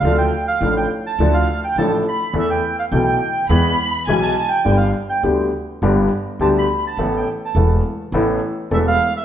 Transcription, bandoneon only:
\new Staff \with { instrumentName = "Bandoneon" } { \time 4/4 \key e \phrygian \tempo 4 = 104 f''16 g''8 f''8 g''8 a''8 f''8 g''16 a''8 b''8 | e''16 g''8 f''16 g''4 r4 gis''16 a''8 g''16~ | g''16 f''8 g''8 r4. r16 a''16 b''8 a''16~ | a''16 g''8 a''8 r4. r16 e''16 f''8 e''16 | }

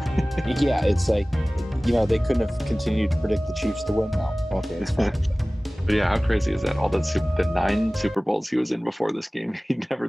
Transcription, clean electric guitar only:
\new Staff \with { instrumentName = "Clean electric guitar" } { \time 4/4 \key bes \dorian \tempo 4 = 118 <ees' bes' c''>16 r16 <ees' bes' c''>16 <ees' bes' ees''>16 <ees' bes' c''>16 r8 <ees' bes' c''>16 r8 <ees' bes' c''>16 <ees' bes' c''>16 r8 <ees' bes' c''>16 r16 | r1 | r1 | r1 | }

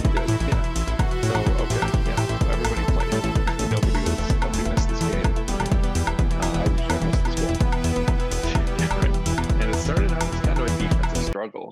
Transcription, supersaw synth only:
\new Staff \with { instrumentName = "Supersaw synth" } { \time 4/4 \key e \minor \tempo 4 = 127 e'2 fis'4. g'8~ | g'4 a'2. | a2 a4. g8~ | g4 e2. |
b2 g4. e8~ | e4 e2. | }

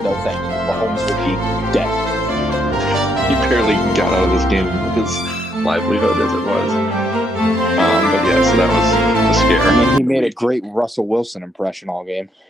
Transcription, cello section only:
\new Staff \with { instrumentName = "Cello section" } { \time 2/4 \key f \major \tempo 4 = 134 f,2 | a,2~ | a,4 d,4 | g,4 c4 |
f,4 c,4 | f,4. r8 | a8 c'8 d'8 c'8 | bes8 a8 g8 bes8 |
a8 c'8 e'8 d'8 | c'8 bes8 a8 bes8 | a8 c'8 d'8 c'8 | }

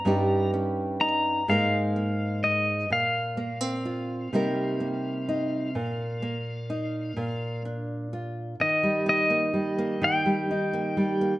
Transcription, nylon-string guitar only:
\new Staff \with { instrumentName = "Nylon-string guitar" } { \time 6/8 \key ees \major \tempo 4. = 42 << { <g des' ees' g'>8 des'8 ees'8 <aes bes ees' bes'>8 bes8 ees'8 | r8 bes16 c'16 f'8 <g bes ees' bes'>8 bes8 ees'8 | r8 bes8 ees'8 r8 d'8 f'8 | r8 ees'16 bes8 bes8. ees'16 bes8 bes16 | } \\ { g,4. aes,4. | bes,4. c4. | bes,4. bes,4. | ees16 g8. g8 ees16 g8. g8 | } >> }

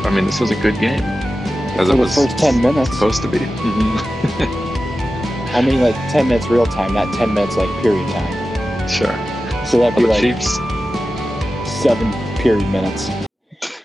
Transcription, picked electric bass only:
\new Staff \with { instrumentName = "Picked electric bass" } { \clef bass \time 4/4 \key g \lydian \tempo 4 = 127 g,,8 g,,8 g,,8 g,,8 g,,4 d,8 g,,8 | e,,8 e,,8 e,,8 e,,8 e,,4 b,,8 e,,8 | e,,8 e,,8 e,,8 e,,8 e,,4 b,,8 g,,8 | fis,,8 fis,,8 fis,,8 fis,,8 fis,,4 cis,8 fis,,8 |
fis,,8 fis,,8 fis,,8 fis,,8 fis,,4 cis,8 cis,8 | d,8 d,8 d,8 d,8 d,4 a,,8 d,8 | g,,8 g,,8 g,,8 g,,8 g,,4 d,8 g,,8 | }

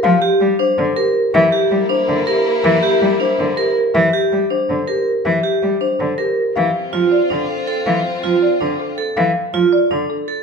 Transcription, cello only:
\new Staff \with { instrumentName = "Cello" } { \clef bass \time 7/8 \key c \mixolydian \tempo 4 = 161 f8 r8 g8 r8 d8 r4 | e8 r8 g8 r8 d8 r4 | e8 r8 g8 r8 d8 r4 | e8 r8 g8 r8 d8 r4 |
e8 r8 g8 r8 d8 r4 | \key d \minor e8 r8 f8 r8 d8 r4 | e8 r8 f8 r8 d8 r4 | e8 r8 f8 r8 d8 r4 | }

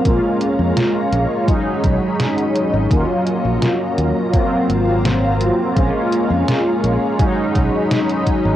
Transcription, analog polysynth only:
\new Staff \with { instrumentName = "Analog polysynth" } { \time 4/4 \key bes \phrygian \tempo 4 = 84 <aes bes des' f'>2 <fis gis cis' dis'>2 | <ges bes des' f'>2 <ges bes c' f'>2 | <aes bes des' f'>2 <fis gis cis' dis'>2 | }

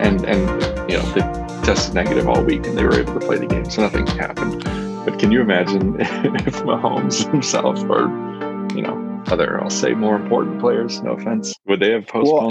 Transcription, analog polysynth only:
\new Staff \with { instrumentName = "Analog polysynth" } { \time 4/4 \key g \minor \tempo 4 = 104 <d' f' bes'>8 r16 <d' f' bes'>16 r16 <d' f' bes'>8 r16 <d' f' bes'>8 r16 <d' f' bes'>8 r16 <d' f' bes'>16 r16 | <d' f' bes'>8 r16 <d' f' bes'>16 r16 <d' f' bes'>8 r16 <d' f' bes'>8 r16 <d' f' bes'>8 r16 <d' f' bes'>16 r16 | <g bes d' a'>8. r16 <g bes d' a'>8 r16 <g bes d' g'>8 r16 <g bes d' a'>8 r16 <g bes d' a'>8 r16 | <g bes d' a'>8. r16 <g bes d' a'>8 r16 <g bes d' f'>8 r16 <g bes d' a'>8 r16 <g bes d' a'>8 r16 |
<g c' ees' bes'>1 | }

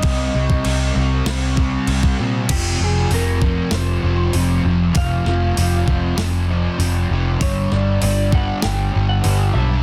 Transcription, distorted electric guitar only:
\new Staff \with { instrumentName = "Distorted electric guitar" } { \clef bass \time 4/4 \key c \phrygian \tempo 4 = 98 <c g c'>8 <g c'>8 <c g c'>8 <g c'>8 <c g c'>8 <g c'>8 <c g c'>8 <g c'>8 | <f, c f>8 <c f>8 <f, c f>8 <c f>8 <f, c f>8 <c f>8 <f, c f>8 <c f>8 | <f, c f>8 <c f>8 <f, c f>8 <c f>8 <f, c f>8 <c f>8 <f, c f>8 <c f>8 | <g, d g>8 <d g>8 <g, d g>8 <d g>8 <g, d g>8 <d g>8 <g, d g>8 <d g>8 | }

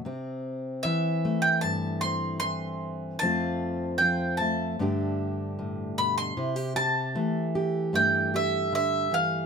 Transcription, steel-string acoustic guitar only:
\new Staff \with { instrumentName = "Steel-string acoustic guitar" } { \time 4/4 \key c \major \tempo 4 = 76 << { c'4 e'8 a4 c'4. | <f a c' f'>4 f'8 a8 <d a d' g'>2 | e'16 g'16 g'8 a8 g'8 a8 g'4. | } \\ { c4 e4 g,4 e4 | f,4 f4 g,4 a,8 b,8 | c4 e4 g,4 d8 e8 | } >> }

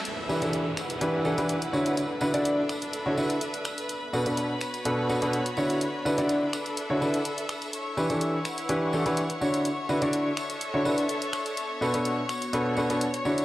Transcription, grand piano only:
\new Staff \with { instrumentName = "Grand piano" } { \time 4/4 \key d \major \tempo 4 = 125 r8 <e d' e' g' b'>16 <e d' e' g' a'>8 r8. <e d' e' g' b'>8 <e d' e' g' a'>16 <e d' e' g' b'>16 r8 <d d' e' fis' cis''>8 | r8 <d d' e' fis' b'>16 <d d' e' fis' d''>8 r4 <d d' e' fis' cis''>16 <d d' e' fis' b'>16 r4 r16 | r8 <b, d' fis' a' b'>16 <b, d' fis' a' b'>8 r8. <b, d' fis' a' b'>8 <b, d' fis' a' b'>16 <b, d' fis' a' b'>16 r8 <d d' e' fis' cis''>8 | r8 <d d' e' fis' b'>16 <d d' e' fis' d''>8 r4 <d d' e' fis' cis''>16 <d d' e' fis' b'>16 r4 r16 |
r8 <e d' e' g' b'>16 <e d' e' g' a'>8 r8. <e d' e' g' b'>8 <e d' e' g' a'>16 <e d' e' g' b'>16 r8 <d d' e' fis' cis''>8 | r8 <d d' e' fis' b'>16 <d d' e' fis' d''>8 r4 <d d' e' fis' cis''>16 <d d' e' fis' b'>16 r4 r16 | r8 <b, d' fis' a' b'>16 <b, d' fis' a' b'>8 r8. <b, d' fis' a' b'>8 <b, d' fis' a' b'>16 <b, d' fis' a' b'>16 r8 <d d' e' fis' cis''>8 | }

